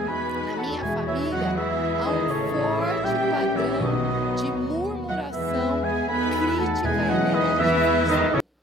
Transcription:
Already playing: G#4
0.07 E2 F#3 B3 D#4 F#4 B4 G#5 B5
0.57 A3 A4 F#5 A5
0.82 E2 G#3 E4 G#4 E5 G#5
1.07 E3 E4 C#5 E5
1.31 F#3 F#4 D#5 F#5
1.56 E3 E4 G#4 B4 E5
2.05 D#3 D#4 B4 D#5
2.29 A1 C#3 E3 C#4 E4 A4 C#5
2.79 E3 E4 C#5 E5
3.04 A#1 E3 G3 C#4 G4 E5 G5
3.55 E3 E4 C#5 E5
3.80 B1 B2 D#3 F#3 B3 D#4 F#4 B4 D#5
4.58 D#2
5.08 F#3 F#4 D#5 F#5
5.33 E2 E3 G#3 B3 E4 G#4 B4 E5
5.84 G#3 G#4 E5 G#5
6.09 E2 F#3 B3 D#4 A4 B4 G#5 B5
6.59 A3 A4 F#5 A5
6.84 E2 G#3 E4 G#4 B4 E5 G#5
7.08 F#3 F#4 D#5 F#5
7.33 D#3 D#4 B4 D#5
7.58 E3 G#3 E4 B4 E5
8.09 D#3 D#4 B4 D#5
8.33 A1 C#3 A3 C#4 E4 A4 C#5

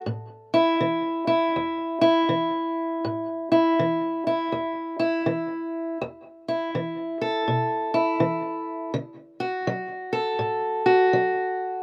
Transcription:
Already playing: A4
0.06 A2
0.54 E4
0.81 E3
1.27 E4
1.56 E2
2.01 E4
2.29 E3
3.05 A2
3.52 E4
3.79 E3
4.27 E4
4.52 E2
4.99 E4
5.26 E3
6.02 E2
6.48 E4
6.75 E3
7.22 A4
7.48 B2
7.94 E4
8.20 E3
8.94 D3
9.40 F#4
9.67 F#3
10.13 A4
10.39 A2
10.86 F#4
11.13 F#3

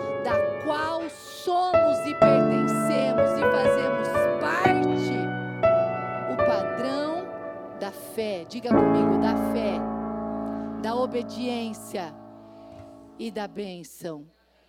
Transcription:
Already playing: G#4 A4 C#5
0.30 D5
1.74 E5
2.22 D3 F3 A3 E5
3.18 C#5
3.42 B4
3.65 C#5
4.14 D5
4.65 B2 F#3 D4 F#5
5.63 E5
6.39 D5
8.71 A1 A3 C#4
8.76 E4 G#4

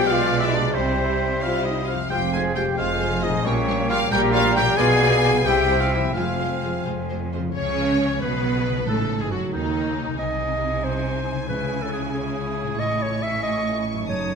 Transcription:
Already playing: B1 B2 G#3 F4
0.06 G#3 F4 B4 D5 F5
0.10 F4
0.40 E4 E5
0.51 D4 D5
0.57 C3
0.61 G3
0.66 E4
0.74 C2 C3 G3 C4 E4 C5 E5
1.41 G3 E4 F4 C5 F5
1.64 D#4 D#5
1.86 F4 F5
1.94 F2
1.98 G#3
2.03 F4
2.07 F1 G#3 F4 G4 C5 G5
2.11 F2 C4 C5 F5
2.32 G#3 F4 G#4 C5 G#5
2.55 G#3 F4 G4 C5 G5
2.77 F1 F2 G#3 F4 C5 F5 G#5
3.00 G#3 F4 C5
3.22 G#3 D#4 F4 C5 D#5
3.28 A#2
3.32 G3
3.37 G4
3.41 A#1 C#4 C#5
3.45 A#2 G3 A#3 G4 C#5 G5
3.68 G3 G4 C#5
3.89 G3 F4 G4 C#5 F5
4.11 A#1 A#2 G3 G4 A#4 C#5 G5 A#5
4.32 G3 F4 G4 C#5 F5
4.56 G3 G4 C#5 G5
4.61 B2
4.65 B3
4.69 F4
4.74 G#4 D5 G#5
4.78 B1 B2 B3 F4 D5 F5 G#5
5.01 B3 F4 D5
5.24 B3 F4 D5
5.28 C3
5.33 G3
5.38 E4
5.45 C2 C3 G3 C4 E4 G4 C5 E5 G5
5.70 G3 E4 C5
5.79 F4 F5
5.91 G3 E4 C5 E5
5.98 F3
6.03 G#3
6.07 F4
6.12 F1 G#3 F4 C5 F5 G#5
6.16 F2 C4
6.39 G#3 F4 C5
6.62 G#3 F4 C5
6.85 F1 F2 G#3 F4 C5
7.09 G#3 F4 C5
7.33 G#3 F4 C5
7.37 C#3
7.42 G#3
7.47 E4 C#5
7.55 C#2 C#3 C#4 C#5
8.20 B1 B2 B3 B4
8.68 C#3
8.73 F#3
8.77 D#4
8.82 A1 A4
8.86 A2 C#3 A3 A4
9.19 G#2 G#3 G#4
9.30 F#1 F#2 F#3 F#4
9.51 D#2 D#3 D#4
10.01 C3
10.06 G#3
10.10 D#4
10.15 C2 G#4 D#5
10.19 C3 D#4 G#5
10.84 C5
11.32 C#3
11.37 G#3
11.41 E4
11.45 C#2 E4 G#4 B4
11.50 C#3
11.82 A4
11.93 G#4
12.15 G#4
12.62 A2
12.67 A3
12.71 C#4
12.76 A1 G#4 D#5 C#6
12.80 A2 G#5
13.02 C#5
13.23 E5
13.43 D#5
13.92 F#2
13.96 A3
14.01 D#4
14.05 F#1 A4 C#5
14.09 F#2 D#4 A5 D#6

